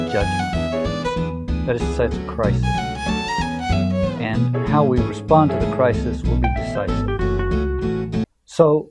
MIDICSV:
0, 0, Header, 1, 7, 480
1, 0, Start_track
1, 0, Key_signature, 3, "major"
1, 0, Tempo, 317125
1, 1287, Time_signature, 4, 2, 24, 8
1, 12474, End_track
2, 0, Start_track
2, 0, Title_t, "Fiddle"
2, 0, Program_c, 0, 110
2, 127, Note_on_c, 0, 78, 92
2, 312, Note_on_c, 0, 80, 100
2, 335, Note_off_c, 0, 78, 0
2, 597, Note_on_c, 0, 78, 92
2, 620, Note_off_c, 0, 80, 0
2, 805, Note_on_c, 0, 76, 85
2, 828, Note_off_c, 0, 78, 0
2, 1093, Note_on_c, 0, 73, 88
2, 1115, Note_off_c, 0, 76, 0
2, 1289, Note_on_c, 0, 74, 91
2, 1312, Note_off_c, 0, 73, 0
2, 1567, Note_off_c, 0, 74, 0
2, 1576, Note_on_c, 0, 71, 97
2, 1689, Note_off_c, 0, 71, 0
2, 3983, Note_on_c, 0, 80, 84
2, 4206, Note_on_c, 0, 78, 92
2, 4229, Note_off_c, 0, 80, 0
2, 4477, Note_off_c, 0, 78, 0
2, 4486, Note_on_c, 0, 80, 98
2, 4674, Note_on_c, 0, 81, 97
2, 4697, Note_off_c, 0, 80, 0
2, 4960, Note_on_c, 0, 82, 111
2, 4983, Note_off_c, 0, 81, 0
2, 5166, Note_on_c, 0, 80, 92
2, 5188, Note_off_c, 0, 82, 0
2, 5441, Note_off_c, 0, 80, 0
2, 5450, Note_on_c, 0, 78, 98
2, 5631, Note_on_c, 0, 76, 86
2, 5653, Note_off_c, 0, 78, 0
2, 5913, Note_off_c, 0, 76, 0
2, 5932, Note_on_c, 0, 73, 93
2, 6364, Note_off_c, 0, 73, 0
2, 12474, End_track
3, 0, Start_track
3, 0, Title_t, "Electric slide guitar"
3, 0, Program_c, 1, 29
3, 9749, Note_on_c, 1, 79, 97
3, 9923, Note_off_c, 1, 79, 0
3, 9927, Note_on_c, 1, 76, 83
3, 10211, Note_off_c, 1, 76, 0
3, 10222, Note_on_c, 1, 72, 73
3, 10399, Note_off_c, 1, 72, 0
3, 10419, Note_on_c, 1, 69, 82
3, 10698, Note_off_c, 1, 69, 0
3, 10718, Note_on_c, 1, 67, 86
3, 10878, Note_off_c, 1, 67, 0
3, 10884, Note_on_c, 1, 66, 84
3, 11170, Note_off_c, 1, 66, 0
3, 11190, Note_on_c, 1, 66, 95
3, 12115, Note_off_c, 1, 66, 0
3, 12474, End_track
4, 0, Start_track
4, 0, Title_t, "Upright piano"
4, 0, Program_c, 2, 0
4, 1098, Note_on_c, 2, 59, 68
4, 1099, Note_on_c, 2, 62, 66
4, 1103, Note_on_c, 2, 64, 65
4, 1103, Note_on_c, 2, 68, 66
4, 1118, Note_on_c, 2, 74, 77
4, 1266, Note_off_c, 2, 59, 0
4, 1267, Note_off_c, 2, 62, 0
4, 1268, Note_off_c, 2, 64, 0
4, 1268, Note_off_c, 2, 68, 0
4, 1276, Note_off_c, 2, 74, 0
4, 2719, Note_on_c, 2, 59, 69
4, 2728, Note_on_c, 2, 62, 62
4, 2730, Note_on_c, 2, 64, 64
4, 2736, Note_on_c, 2, 68, 64
4, 2737, Note_on_c, 2, 71, 75
4, 3203, Note_off_c, 2, 59, 0
4, 3207, Note_off_c, 2, 62, 0
4, 3208, Note_off_c, 2, 64, 0
4, 3211, Note_off_c, 2, 68, 0
4, 3212, Note_off_c, 2, 71, 0
4, 4625, Note_on_c, 2, 62, 64
4, 4626, Note_on_c, 2, 61, 68
4, 4630, Note_on_c, 2, 66, 63
4, 4633, Note_on_c, 2, 69, 64
4, 4636, Note_on_c, 2, 73, 75
4, 5116, Note_off_c, 2, 61, 0
4, 5116, Note_off_c, 2, 62, 0
4, 5118, Note_off_c, 2, 66, 0
4, 5120, Note_off_c, 2, 69, 0
4, 5121, Note_off_c, 2, 73, 0
4, 6860, Note_on_c, 2, 61, 83
4, 6864, Note_on_c, 2, 64, 70
4, 6872, Note_on_c, 2, 69, 76
4, 6873, Note_on_c, 2, 68, 79
4, 6879, Note_on_c, 2, 73, 91
4, 7027, Note_off_c, 2, 61, 0
4, 7028, Note_off_c, 2, 64, 0
4, 7032, Note_off_c, 2, 69, 0
4, 7033, Note_off_c, 2, 68, 0
4, 7036, Note_off_c, 2, 73, 0
4, 7527, Note_on_c, 2, 61, 62
4, 7535, Note_on_c, 2, 68, 61
4, 7537, Note_on_c, 2, 64, 61
4, 7538, Note_on_c, 2, 69, 61
4, 7547, Note_on_c, 2, 73, 74
4, 7791, Note_off_c, 2, 61, 0
4, 7795, Note_off_c, 2, 68, 0
4, 7796, Note_off_c, 2, 64, 0
4, 7797, Note_off_c, 2, 69, 0
4, 7801, Note_off_c, 2, 73, 0
4, 8300, Note_on_c, 2, 61, 92
4, 8301, Note_on_c, 2, 64, 79
4, 8310, Note_on_c, 2, 68, 81
4, 8314, Note_on_c, 2, 69, 80
4, 8319, Note_on_c, 2, 76, 92
4, 8927, Note_off_c, 2, 61, 0
4, 8928, Note_off_c, 2, 64, 0
4, 8932, Note_off_c, 2, 68, 0
4, 8934, Note_off_c, 2, 69, 0
4, 8937, Note_off_c, 2, 76, 0
4, 12474, End_track
5, 0, Start_track
5, 0, Title_t, "Steel-string acoustic guitar"
5, 0, Program_c, 3, 25
5, 321, Note_on_c, 3, 52, 57
5, 332, Note_on_c, 3, 59, 58
5, 336, Note_on_c, 3, 62, 60
5, 345, Note_on_c, 3, 68, 64
5, 631, Note_off_c, 3, 52, 0
5, 636, Note_off_c, 3, 59, 0
5, 638, Note_off_c, 3, 62, 0
5, 643, Note_off_c, 3, 68, 0
5, 829, Note_on_c, 3, 52, 69
5, 831, Note_on_c, 3, 59, 83
5, 831, Note_on_c, 3, 62, 84
5, 841, Note_on_c, 3, 68, 87
5, 984, Note_off_c, 3, 52, 0
5, 985, Note_off_c, 3, 59, 0
5, 985, Note_off_c, 3, 62, 0
5, 990, Note_off_c, 3, 68, 0
5, 1272, Note_on_c, 3, 52, 63
5, 1279, Note_on_c, 3, 59, 66
5, 1279, Note_on_c, 3, 62, 64
5, 1282, Note_on_c, 3, 68, 69
5, 1586, Note_off_c, 3, 52, 0
5, 1590, Note_off_c, 3, 59, 0
5, 1590, Note_off_c, 3, 62, 0
5, 1591, Note_off_c, 3, 68, 0
5, 1764, Note_on_c, 3, 52, 77
5, 1771, Note_on_c, 3, 59, 77
5, 1771, Note_on_c, 3, 62, 83
5, 1772, Note_on_c, 3, 68, 87
5, 1932, Note_off_c, 3, 52, 0
5, 1935, Note_off_c, 3, 59, 0
5, 1935, Note_off_c, 3, 62, 0
5, 1936, Note_off_c, 3, 68, 0
5, 2242, Note_on_c, 3, 52, 63
5, 2242, Note_on_c, 3, 59, 65
5, 2250, Note_on_c, 3, 62, 66
5, 2252, Note_on_c, 3, 68, 66
5, 2551, Note_off_c, 3, 52, 0
5, 2551, Note_off_c, 3, 59, 0
5, 2555, Note_off_c, 3, 62, 0
5, 2557, Note_off_c, 3, 68, 0
5, 2718, Note_on_c, 3, 52, 77
5, 2722, Note_on_c, 3, 59, 78
5, 2732, Note_on_c, 3, 62, 76
5, 2732, Note_on_c, 3, 68, 94
5, 2889, Note_off_c, 3, 52, 0
5, 2891, Note_off_c, 3, 59, 0
5, 2896, Note_off_c, 3, 62, 0
5, 2896, Note_off_c, 3, 68, 0
5, 3191, Note_on_c, 3, 50, 62
5, 3197, Note_on_c, 3, 54, 72
5, 3197, Note_on_c, 3, 57, 64
5, 3197, Note_on_c, 3, 61, 70
5, 3203, Note_on_c, 3, 66, 70
5, 3506, Note_off_c, 3, 50, 0
5, 3509, Note_off_c, 3, 54, 0
5, 3509, Note_off_c, 3, 57, 0
5, 3509, Note_off_c, 3, 61, 0
5, 3512, Note_off_c, 3, 66, 0
5, 3681, Note_on_c, 3, 50, 77
5, 3684, Note_on_c, 3, 54, 88
5, 3688, Note_on_c, 3, 57, 76
5, 3689, Note_on_c, 3, 61, 80
5, 3695, Note_on_c, 3, 66, 86
5, 3850, Note_off_c, 3, 50, 0
5, 3852, Note_off_c, 3, 54, 0
5, 3854, Note_off_c, 3, 57, 0
5, 3854, Note_off_c, 3, 61, 0
5, 3857, Note_off_c, 3, 66, 0
5, 4141, Note_on_c, 3, 54, 57
5, 4145, Note_on_c, 3, 50, 57
5, 4150, Note_on_c, 3, 57, 62
5, 4150, Note_on_c, 3, 61, 67
5, 4156, Note_on_c, 3, 66, 68
5, 4461, Note_off_c, 3, 54, 0
5, 4463, Note_off_c, 3, 50, 0
5, 4465, Note_off_c, 3, 57, 0
5, 4466, Note_off_c, 3, 61, 0
5, 4468, Note_off_c, 3, 66, 0
5, 4623, Note_on_c, 3, 50, 80
5, 4628, Note_on_c, 3, 54, 75
5, 4629, Note_on_c, 3, 61, 92
5, 4635, Note_on_c, 3, 57, 83
5, 4635, Note_on_c, 3, 66, 90
5, 4801, Note_off_c, 3, 50, 0
5, 4804, Note_off_c, 3, 54, 0
5, 4804, Note_off_c, 3, 61, 0
5, 4807, Note_off_c, 3, 57, 0
5, 4807, Note_off_c, 3, 66, 0
5, 5108, Note_on_c, 3, 52, 68
5, 5110, Note_on_c, 3, 59, 64
5, 5113, Note_on_c, 3, 61, 69
5, 5113, Note_on_c, 3, 68, 66
5, 5424, Note_off_c, 3, 52, 0
5, 5425, Note_off_c, 3, 59, 0
5, 5427, Note_off_c, 3, 61, 0
5, 5427, Note_off_c, 3, 68, 0
5, 5589, Note_on_c, 3, 52, 74
5, 5591, Note_on_c, 3, 59, 85
5, 5606, Note_on_c, 3, 61, 88
5, 5606, Note_on_c, 3, 68, 87
5, 5764, Note_off_c, 3, 52, 0
5, 5765, Note_off_c, 3, 59, 0
5, 5772, Note_off_c, 3, 68, 0
5, 5773, Note_off_c, 3, 61, 0
5, 6090, Note_on_c, 3, 52, 60
5, 6094, Note_on_c, 3, 68, 68
5, 6099, Note_on_c, 3, 59, 65
5, 6100, Note_on_c, 3, 61, 67
5, 6395, Note_off_c, 3, 52, 0
5, 6397, Note_off_c, 3, 68, 0
5, 6399, Note_off_c, 3, 59, 0
5, 6400, Note_off_c, 3, 61, 0
5, 6576, Note_on_c, 3, 59, 85
5, 6579, Note_on_c, 3, 52, 72
5, 6589, Note_on_c, 3, 61, 91
5, 6591, Note_on_c, 3, 68, 88
5, 6737, Note_off_c, 3, 59, 0
5, 6739, Note_off_c, 3, 52, 0
5, 6744, Note_off_c, 3, 61, 0
5, 6744, Note_off_c, 3, 68, 0
5, 7062, Note_on_c, 3, 49, 65
5, 7065, Note_on_c, 3, 52, 68
5, 7067, Note_on_c, 3, 61, 73
5, 7077, Note_on_c, 3, 57, 62
5, 7083, Note_on_c, 3, 68, 73
5, 7361, Note_off_c, 3, 49, 0
5, 7362, Note_off_c, 3, 52, 0
5, 7363, Note_off_c, 3, 61, 0
5, 7368, Note_off_c, 3, 57, 0
5, 7371, Note_off_c, 3, 68, 0
5, 7510, Note_on_c, 3, 49, 74
5, 7522, Note_on_c, 3, 52, 85
5, 7524, Note_on_c, 3, 57, 80
5, 7525, Note_on_c, 3, 61, 93
5, 7526, Note_on_c, 3, 68, 86
5, 7683, Note_off_c, 3, 49, 0
5, 7690, Note_off_c, 3, 52, 0
5, 7691, Note_off_c, 3, 57, 0
5, 7691, Note_off_c, 3, 61, 0
5, 7692, Note_off_c, 3, 68, 0
5, 7999, Note_on_c, 3, 49, 61
5, 8001, Note_on_c, 3, 52, 68
5, 8009, Note_on_c, 3, 57, 59
5, 8010, Note_on_c, 3, 61, 66
5, 8018, Note_on_c, 3, 68, 68
5, 8309, Note_off_c, 3, 49, 0
5, 8310, Note_off_c, 3, 52, 0
5, 8313, Note_off_c, 3, 57, 0
5, 8314, Note_off_c, 3, 61, 0
5, 8318, Note_off_c, 3, 68, 0
5, 8490, Note_on_c, 3, 49, 83
5, 8494, Note_on_c, 3, 52, 82
5, 8502, Note_on_c, 3, 57, 79
5, 8503, Note_on_c, 3, 61, 88
5, 8504, Note_on_c, 3, 68, 87
5, 8653, Note_off_c, 3, 49, 0
5, 8655, Note_off_c, 3, 52, 0
5, 8659, Note_off_c, 3, 57, 0
5, 8660, Note_off_c, 3, 61, 0
5, 8661, Note_off_c, 3, 68, 0
5, 8977, Note_on_c, 3, 47, 60
5, 8982, Note_on_c, 3, 61, 69
5, 8983, Note_on_c, 3, 52, 69
5, 8987, Note_on_c, 3, 57, 66
5, 8991, Note_on_c, 3, 69, 73
5, 9277, Note_off_c, 3, 47, 0
5, 9280, Note_off_c, 3, 52, 0
5, 9280, Note_off_c, 3, 61, 0
5, 9282, Note_off_c, 3, 57, 0
5, 9284, Note_off_c, 3, 69, 0
5, 9458, Note_on_c, 3, 52, 79
5, 9463, Note_on_c, 3, 47, 76
5, 9470, Note_on_c, 3, 69, 86
5, 9471, Note_on_c, 3, 57, 75
5, 9471, Note_on_c, 3, 61, 78
5, 9617, Note_off_c, 3, 52, 0
5, 9619, Note_off_c, 3, 47, 0
5, 9623, Note_off_c, 3, 57, 0
5, 9623, Note_off_c, 3, 61, 0
5, 9623, Note_off_c, 3, 69, 0
5, 9943, Note_on_c, 3, 47, 54
5, 9948, Note_on_c, 3, 57, 55
5, 9948, Note_on_c, 3, 61, 59
5, 9950, Note_on_c, 3, 52, 55
5, 9951, Note_on_c, 3, 69, 64
5, 10240, Note_off_c, 3, 47, 0
5, 10243, Note_off_c, 3, 57, 0
5, 10243, Note_off_c, 3, 61, 0
5, 10244, Note_off_c, 3, 52, 0
5, 10244, Note_off_c, 3, 69, 0
5, 10417, Note_on_c, 3, 57, 83
5, 10418, Note_on_c, 3, 47, 80
5, 10425, Note_on_c, 3, 52, 86
5, 10429, Note_on_c, 3, 61, 83
5, 10431, Note_on_c, 3, 69, 88
5, 10577, Note_off_c, 3, 47, 0
5, 10577, Note_off_c, 3, 57, 0
5, 10581, Note_off_c, 3, 52, 0
5, 10582, Note_off_c, 3, 61, 0
5, 10584, Note_off_c, 3, 69, 0
5, 10909, Note_on_c, 3, 52, 62
5, 10911, Note_on_c, 3, 49, 60
5, 10911, Note_on_c, 3, 61, 68
5, 10916, Note_on_c, 3, 57, 63
5, 10920, Note_on_c, 3, 66, 70
5, 11203, Note_off_c, 3, 52, 0
5, 11204, Note_off_c, 3, 49, 0
5, 11204, Note_off_c, 3, 61, 0
5, 11207, Note_off_c, 3, 57, 0
5, 11209, Note_off_c, 3, 66, 0
5, 11368, Note_on_c, 3, 49, 76
5, 11371, Note_on_c, 3, 52, 71
5, 11374, Note_on_c, 3, 57, 83
5, 11377, Note_on_c, 3, 61, 85
5, 11384, Note_on_c, 3, 66, 80
5, 11532, Note_off_c, 3, 49, 0
5, 11533, Note_off_c, 3, 52, 0
5, 11535, Note_off_c, 3, 57, 0
5, 11536, Note_off_c, 3, 61, 0
5, 11540, Note_off_c, 3, 66, 0
5, 11827, Note_on_c, 3, 49, 63
5, 11832, Note_on_c, 3, 52, 62
5, 11840, Note_on_c, 3, 57, 60
5, 11840, Note_on_c, 3, 61, 63
5, 11849, Note_on_c, 3, 66, 64
5, 12142, Note_off_c, 3, 49, 0
5, 12144, Note_off_c, 3, 52, 0
5, 12148, Note_off_c, 3, 57, 0
5, 12148, Note_off_c, 3, 61, 0
5, 12153, Note_off_c, 3, 66, 0
5, 12295, Note_on_c, 3, 49, 77
5, 12305, Note_on_c, 3, 52, 77
5, 12309, Note_on_c, 3, 61, 78
5, 12311, Note_on_c, 3, 57, 82
5, 12313, Note_on_c, 3, 66, 80
5, 12474, Note_off_c, 3, 49, 0
5, 12474, Note_off_c, 3, 52, 0
5, 12474, Note_off_c, 3, 57, 0
5, 12474, Note_off_c, 3, 61, 0
5, 12474, Note_off_c, 3, 66, 0
5, 12474, End_track
6, 0, Start_track
6, 0, Title_t, "Upright bass"
6, 0, Program_c, 4, 32
6, 0, Note_on_c, 4, 41, 91
6, 307, Note_off_c, 4, 41, 0
6, 315, Note_on_c, 4, 42, 88
6, 786, Note_off_c, 4, 42, 0
6, 798, Note_on_c, 4, 40, 97
6, 1268, Note_off_c, 4, 40, 0
6, 1281, Note_on_c, 4, 44, 87
6, 1558, Note_off_c, 4, 44, 0
6, 1759, Note_on_c, 4, 40, 94
6, 2228, Note_off_c, 4, 40, 0
6, 2237, Note_on_c, 4, 38, 89
6, 2516, Note_off_c, 4, 38, 0
6, 2720, Note_on_c, 4, 37, 94
6, 3189, Note_off_c, 4, 37, 0
6, 3203, Note_on_c, 4, 38, 89
6, 3670, Note_off_c, 4, 38, 0
6, 3688, Note_on_c, 4, 35, 99
6, 4153, Note_off_c, 4, 35, 0
6, 4167, Note_on_c, 4, 37, 85
6, 4632, Note_off_c, 4, 37, 0
6, 4643, Note_on_c, 4, 38, 90
6, 4919, Note_off_c, 4, 38, 0
6, 5121, Note_on_c, 4, 40, 96
6, 5582, Note_off_c, 4, 40, 0
6, 5591, Note_on_c, 4, 42, 101
6, 6063, Note_off_c, 4, 42, 0
6, 6082, Note_on_c, 4, 44, 86
6, 6549, Note_off_c, 4, 44, 0
6, 6559, Note_on_c, 4, 47, 99
6, 7027, Note_off_c, 4, 47, 0
6, 7051, Note_on_c, 4, 45, 91
6, 7513, Note_off_c, 4, 45, 0
6, 7524, Note_on_c, 4, 44, 94
6, 7986, Note_off_c, 4, 44, 0
6, 7995, Note_on_c, 4, 42, 87
6, 8465, Note_off_c, 4, 42, 0
6, 8477, Note_on_c, 4, 44, 99
6, 8946, Note_off_c, 4, 44, 0
6, 8959, Note_on_c, 4, 37, 85
6, 9427, Note_off_c, 4, 37, 0
6, 9442, Note_on_c, 4, 35, 91
6, 9908, Note_off_c, 4, 35, 0
6, 9929, Note_on_c, 4, 33, 81
6, 10201, Note_off_c, 4, 33, 0
6, 10403, Note_on_c, 4, 32, 95
6, 10869, Note_off_c, 4, 32, 0
6, 10883, Note_on_c, 4, 30, 92
6, 11349, Note_off_c, 4, 30, 0
6, 11366, Note_on_c, 4, 37, 93
6, 11830, Note_off_c, 4, 37, 0
6, 11841, Note_on_c, 4, 33, 83
6, 12308, Note_off_c, 4, 33, 0
6, 12319, Note_on_c, 4, 45, 96
6, 12474, Note_off_c, 4, 45, 0
6, 12474, End_track
7, 0, Start_track
7, 0, Title_t, "Muted upright bass strokes"
7, 1579, Note_on_c, 9, 29, 42
7, 1730, Note_off_c, 9, 29, 0
7, 2536, Note_on_c, 9, 29, 43
7, 2688, Note_off_c, 9, 29, 0
7, 4930, Note_on_c, 9, 29, 40
7, 5081, Note_off_c, 9, 29, 0
7, 10221, Note_on_c, 9, 29, 42
7, 10373, Note_off_c, 9, 29, 0
7, 12474, End_track
0, 0, End_of_file